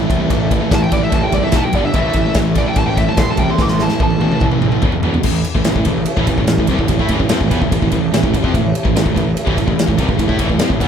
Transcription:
Already playing: A2 E3 A3
0.09 C2 A2 E3, kick, ride
0.20 A2 E3
0.30 A1 A2 E3 A3, kick, ride
0.51 A2 E3, kick, ride
0.61 A2 E3
0.69 A1 A2 E3, kick, snare, ride
0.75 A5
0.83 G5
0.89 A1 A2 E3 A3 D5, kick, ride
0.94 A2
1.00 A2 E3 E5
1.10 A1 A2 E3 A5, kick, ride
1.21 A2 E3 G5
1.32 C2 A2 E3 D5, kick, ride
1.43 A2 E3 E5
1.52 B1 B2 F#3 B3, kick, snare, ride
1.57 A5
1.64 B2 F#3 G5
1.73 G1 G2 D3 G3 D5, kick, ride
1.84 G2 D3 E5
1.94 A1 A2 E3 A3 E5, kick, ride
2.13 A1 A2 E3, kick, ride
2.25 A2 E3
2.34 A1 A2 E3, kick, snare, ride
2.54 A2 E3 A3, kick, ride
2.58 D5
2.66 A2 E3 G5
2.76 A1 A2 E3 A5, kick, ride
2.86 A2 E3 G5
2.97 A2 E3 E5, kick, ride
3.08 A2 E3 A5
3.17 A1 A2 E3 A3 C6, kick, snare, ride
3.30 A2 E3 A5
3.37 C2 A2 E3 G5, kick, ride
3.50 A2 E3 C6
3.58 A1 A2 E3 A3 D6, kick, snare
3.68 C6, snare
3.79 A2 E3 A5, snare
3.89 A2 E3, snare
4.00 A1 A2 E3 A5, kick, high tom
4.10 high tom
4.18 A1 A2 E3 A3, high tom
4.32 A2 E3, mid tom
4.41 A1 A2 E3, kick, mid tom
4.51 A2 E3, mid tom
4.62 A1 A2 E3, mid tom
4.72 A2 E3, mid tom
4.81 E1 E2 B2 E3, kick, mid tom
4.92 E2 B2, floor tom
5.03 E1 E2 B2 E3, floor tom
5.14 E2 B2, floor tom
5.23 A1 A2 E3, kick, crash
5.44 ride
5.55 A1 A2 E3, kick
5.64 A1 A2 E3, snare, ride
5.75 A1 A2 E3, kick
5.85 A1 A2 E3, kick, ride
6.06 ride
6.17 A1 A2 E3, kick
6.27 A1 A2 E3, kick, ride
6.38 A1 A2 E3, kick
6.47 snare, ride
6.58 A1 A2 E3, kick
6.67 C2 C3 G3, kick, ride
6.79 A1 A2 E3, kick
6.88 A1 A2 E3, kick, ride
6.99 A2 A3 E4, kick
7.09 A1 A2 E3, kick, ride
7.20 A1 A2 E3, kick
7.29 F2 F3 C4, snare, ride
7.41 A1 A2 E3, kick
7.51 E2 E3 B3, kick, ride
7.62 A1 A2 E3, kick
7.71 A1 A2 E3, kick, ride
7.82 A1 A2 E3, kick
7.92 A1 A2 E3, kick, ride
8.14 A1 A2 E3, snare, ride
8.23 A1 A2 E3, kick
8.33 A1 A2 E3, kick, ride
8.42 F2 F3 C4, kick
8.53 A1 A2 E3, kick, ride
8.75 ride
8.84 A1 A2 E3, kick
8.95 A1 A2 E3, snare, ride
9.04 A1 A2 E3, kick
9.14 A1 A2 E3, kick, ride
9.37 ride
9.45 A1 A2 E3, kick
9.57 A1 A2 E3, kick, ride
9.67 A1 A2 E3, kick
9.79 snare, ride
9.86 A1 A2 E3, kick
9.98 C2 C3 G3, kick, ride
10.07 A1 A2 E3, kick
10.18 A1 A2 E3, kick, ride
10.28 A2 A3 E4, kick
10.39 A1 A2 E3, kick, ride
10.49 A1 A2 E3, kick
10.58 F2 F3 C4, snare, ride
10.70 A1 A2 E3, kick
10.80 E2 E3 B3, kick, ride

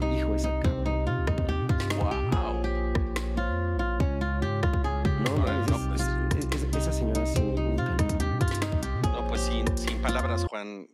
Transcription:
Already playing: C2 D#4 G4
0.00 C3 C4 D#4 G4
0.44 D#4
0.62 C2 C3 C4 D#4 G4, kick
0.86 D#4
1.06 C3 F4
1.17 C2
1.27 C2 D#4, kick, cross-stick
1.38 D#2, kick
1.49 G4
1.59 C3
1.67 G2 C3 C4 D#4 F4 G4, kick
1.80 snare
1.90 D#4, finger snap, snare
2.01 C2, kick
2.11 G4
2.22 C3
2.30 A#1 A#3 F4 G#4 C5 C#5, kick
2.64 G4
2.93 A#1 A#3 F4 C5 C#5, kick, cross-stick
3.16 finger snap, snare
3.35 A#3 F4 C5 C#5
3.48 F2
3.74 A#1
3.79 F4
3.98 C#2 C#3 G#3 C#4 F4 C#5, kick
4.21 F4
4.42 G#2 G4
4.63 C#2 F4, kick, cross-stick
4.73 C#2, kick
4.84 G#4
5.03 C#3 G#3 F4 G4 C#5, kick
5.26 F2, finger snap, snare
5.37 F2, kick
5.47 F4
5.58 G#2
5.66 C2 C3 C4 D#4 G4, kick, closed hi-hat
5.99 A#1 F4
6.15 C2
6.29 C2 C3 C4 D#4 G4, kick, cross-stick, closed hi-hat
6.42 closed hi-hat
6.52 finger snap, snare, closed hi-hat
6.71 C3 C4 D#4 G4, closed hi-hat
6.83 closed hi-hat
7.15 D#4, closed hi-hat
7.34 C2 C3 C4 D#4 G4, kick, closed hi-hat
7.57 D#4
7.78 C3 F4
7.88 C2
7.99 C2 D#4, kick, cross-stick, closed hi-hat
8.09 D#2, kick, closed hi-hat
8.20 G4, closed hi-hat
8.30 C3
8.39 G2 C3 C4 D#4 F4 G4, kick, closed hi-hat
8.48 snare, closed hi-hat
8.55 closed hi-hat
8.62 D#4, finger snap, snare, closed hi-hat
8.72 C2, kick
8.82 G4, closed hi-hat
8.93 C3
9.02 A#1 A#3 F4 G#4 C5 C#5, kick, closed hi-hat
9.35 G4
9.65 A#1 A#3 F4 C5 C#5, kick, cross-stick, closed hi-hat
9.77 closed hi-hat
9.87 finger snap, snare, closed hi-hat
10.07 A#3 F4 C5 C#5, closed hi-hat
10.19 F2, closed hi-hat

